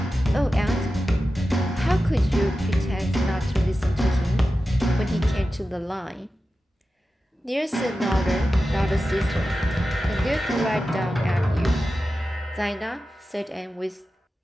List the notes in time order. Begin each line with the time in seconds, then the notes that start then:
0.11 C2, closed hi-hat
0.26 D2, kick, closed hi-hat
0.52 D2, kick, closed hi-hat
0.67 G2, snare, closed hi-hat
0.94 F#2, closed hi-hat
1.08 D2, kick, closed hi-hat
1.35 F#2, closed hi-hat
1.50 F#2, snare, closed hi-hat
1.76 B1, snare, closed hi-hat
1.91 A1, kick, closed hi-hat
2.17 C#2, kick, closed hi-hat
2.31 D2, snare, closed hi-hat
2.58 F#2, closed hi-hat
2.72 G2, kick, closed hi-hat
2.99 F#2, closed hi-hat
3.13 C#2, snare, closed hi-hat
3.40 G1, closed hi-hat
3.55 G1, kick, closed hi-hat
3.82 G1, kick, closed hi-hat
3.97 C2, snare, closed hi-hat
4.25 B1, closed hi-hat
4.39 G1, kick, closed hi-hat
4.66 B1, closed hi-hat
4.80 B1, snare, closed hi-hat
5.07 E2, closed hi-hat
5.22 D2, kick, closed hi-hat, crash
7.73 snare
8.00 snare
8.12 D#2, kick, snare
8.28 snare
8.40 C#2
8.53 D2, kick, crash
8.80 kick, crash
8.88 crash
8.95 kick, crash
9.09 crash
9.21 kick, crash
9.29 crash
9.36 kick, crash
9.50 crash
9.63 kick, crash
9.71 crash
9.77 kick, crash
9.91 crash
10.04 kick, crash
10.12 crash
10.19 kick, crash
10.34 crash
10.49 snare
10.56 snare
10.61 high tom
10.74 high tom
10.88 high tom
10.95 mid tom
11.02 mid tom
11.16 mid tom
11.29 mid tom
11.36 mid tom
11.43 floor tom
11.57 floor tom
11.65 D2, kick, snare, crash